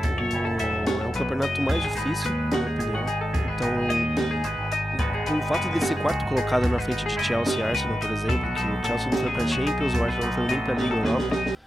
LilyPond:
<<
  \new Staff \with { instrumentName = "Clean electric guitar" } { \time 6/8 \key gis \phrygian \tempo 4. = 73 a'16 cis''8 a'16 e''8 cis''16 a'16 b'8 dis''8 | b'16 gis'16 b'8 b'8 fis'16 gis'8 fis'16 gis'16 a'16~ | a'16 b'8 gis'16 dis''8 b'16 gis'16 b'8 dis''8 | b'16 gis'16 b'8 b'8 fis'16 gis'8 fis'16 gis'16 a'16~ |
a'16 b'8 gis'16 dis''8 b'16 gis'16 b'8 dis''8 | a'16 fis'16 a'8 a'8 fis'16 gis'8 fis'16 gis'16 a'16~ | a'16 b'8 a'16 dis''8 b'16 a'16 b'8 dis''8 | }
  \new Staff \with { instrumentName = "Clean electric guitar" } { \time 6/8 \key gis \phrygian << { a'8 e'8 a'2 | gis'8 dis'8 gis'8 dis'8 gis'8 dis'8 | gis'8 dis'8 gis'8 dis'8 gis'8 dis'8 | <gis b dis' fis'>8 dis'8 fis'8 dis'8 fis'8 dis'8 |
fis'8 dis'8 e'16 fis'16 dis'8 fis'8 dis'8 | a'8 dis'8 a'8 dis'8 gis'8 dis'8 | a'8 dis'8 a'8 dis'8 gis'8 dis'8 | } \\ { fis,4 fis4 e,8 fis,8 | gis,2 gis,4 | gis,2 gis,4 | gis,4 gis4 dis4 |
gis,4 gis4 dis4 | b,4 fis4 fis,4 | b,4 fis4 fis,4 | } >> }
  \new Staff \with { instrumentName = "Fingered electric bass" } { \clef bass \time 6/8 \key gis \phrygian fis,,8 fis,,8 e,,4 b,,16 fis,,8. | gis,,8 gis,,8 dis,4 gis,,16 gis,,8.~ | gis,,8 gis,,8 dis,4 gis,,16 gis,,8. | gis,,8 gis,,8 fis,,4 cis,16 gis,,8.~ |
gis,,8 gis,,8 fis,,4 cis,16 gis,,8. | b,,8 b,,8 a,,4 dis,16 b,,8.~ | b,,8 b,,8 a,,4 dis,16 b,,8. | }
  \new DrumStaff \with { instrumentName = "Drums" } \drummode { \time 6/8 <hh bd>8 hh8 hh8 <hh sn>8 hh8 hh8 | <hh bd>8 hh8 hh8 <hh sn>8 hh8 hh8 | <hh bd>8 hh8 hh8 <hh sn>8 hh8 hh8 | <hh bd>8 hh8 hh8 <hh sn>8 hh8 hh8 |
<hh bd>8 hh8 hh8 <hh sn>8 hh8 hh8 | <hh bd>8 hh8 hh8 <hh sn>8 hh8 hh8 | <hh bd>8 hh8 hh8 sn8 sn16 sn16 sn16 sn16 | }
>>